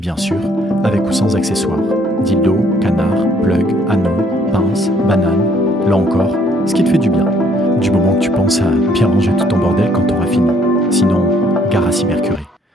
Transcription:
0.17 0.30 G3 medium
0.17 4.46 A3 medium
0.31 0.43 E4 medium
0.31 8.75 E4 medium
0.44 0.57 G3 medium
0.44 4.46 C5 medium
0.57 0.65 E4 medium
0.71 0.83 G3 medium
0.84 0.97 C5 medium
0.98 1.10 E4 medium
1.11 1.24 C4 medium
1.19 12.36 G4 medium
1.24 1.37 A3 medium
1.38 1.51 C4 medium
1.51 1.64 G4 medium
1.65 1.77 A3 medium
1.78 1.91 E4 medium
1.91 2.04 C5 medium
2.04 2.17 E4 medium
2.18 2.31 C4 medium
2.31 2.44 G3 medium
2.45 2.58 E4 medium
2.58 2.71 G3 medium
2.71 2.79 E4 medium
2.85 2.98 G3 medium
2.98 3.11 C5 medium
3.12 3.25 E4 medium
3.25 3.38 C4 medium
3.39 3.52 A3 medium
3.52 3.65 C4 medium
3.65 3.78 G4 medium
3.78 3.91 A3 medium
3.92 4.05 E4 medium
4.05 4.18 C5 medium
4.19 4.32 E4 medium
4.32 4.45 C4 medium
4.45 4.58 G3 medium
4.45 12.36 B3 medium
4.59 4.72 E4 medium
4.72 4.85 G3 medium
4.86 4.94 E4 medium
4.99 5.12 G3 medium
5.13 5.25 D5 medium
5.26 5.39 E4 medium
5.39 5.52 D4 medium
5.49 12.36 D5 medium
5.53 5.66 B3 medium
5.66 5.79 D4 medium
5.80 5.92 G4 medium
5.93 6.06 B3 medium
6.07 6.19 E4 medium
6.20 6.33 D5 medium
6.33 6.46 E4 medium
6.47 6.59 D4 medium
6.60 6.73 G3 medium
6.74 6.86 E4 medium
6.87 6.99 G3 medium
7.00 7.08 E4 medium
7.13 7.26 G3 medium
7.26 7.40 D5 medium
7.40 7.53 E4 medium
7.53 7.66 D4 medium
7.66 7.80 B3 medium
7.80 7.93 D4 medium
7.93 8.06 G4 medium
8.07 8.20 B3 medium
8.21 8.33 E4 medium
8.34 8.47 D5 medium
8.47 8.60 E4 medium
8.61 8.74 D4 medium
8.74 8.87 G3 medium
8.83 12.36 F4 medium
8.87 9.00 F4 medium
9.01 9.14 G3 medium
9.14 9.22 F4 medium
9.28 9.41 G3 medium
9.41 9.54 D5 medium
9.55 9.68 F4 medium
9.68 9.81 D4 medium
9.82 9.94 B3 medium
9.95 10.08 D4 medium
10.08 10.21 G4 medium
10.22 10.35 B3 medium
10.35 10.48 F4 medium
10.49 10.61 D5 medium
10.62 10.75 F4 medium
10.75 10.88 D4 medium
10.89 11.02 G3 medium
11.02 11.15 F4 medium
11.16 11.28 G3 medium
11.29 11.37 F4 medium
11.43 11.55 G3 medium
11.56 11.69 D5 medium
11.69 11.82 F4 medium
11.83 11.95 D4 medium
11.96 12.09 B3 medium
12.09 12.22 D4 medium
12.23 12.36 G4 medium

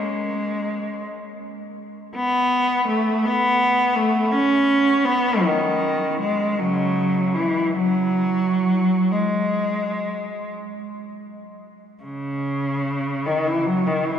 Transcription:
0.00 1.06 G#3 soft
2.16 2.84 B3 medium
2.88 3.25 A3 medium
3.25 3.97 B3 medium
3.95 4.32 A3 medium
4.32 5.05 C#4 medium
5.05 5.43 B3 medium
5.42 6.21 D#3 medium
6.20 6.58 G#3 medium
6.58 7.31 C#3 soft
6.58 7.35 F#3 medium
7.35 7.75 E3 medium
7.77 9.09 F#3 medium
9.11 10.49 G#3 medium
12.03 13.23 C#3 medium
13.26 13.47 D#3 medium
13.47 13.67 E3 medium
13.65 13.86 F#3 medium
13.86 14.06 D#3 soft
14.06 14.18 E3 medium

